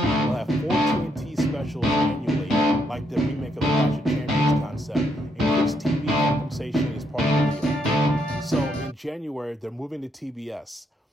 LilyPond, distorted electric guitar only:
\new Staff \with { instrumentName = "Distorted electric guitar" } { \time 4/4 \key d \minor \tempo 4 = 134 <d a d'>8 r4 <d a d'>8 r2 | <d a d'>8 r4 <d a d'>8 r2 | <d a d'>8 r4 <d a d'>8 r2 | <d a d'>8 r4 <d a d'>8 r2 |
<d a d'>8 r4 <d a d'>8 r2 | }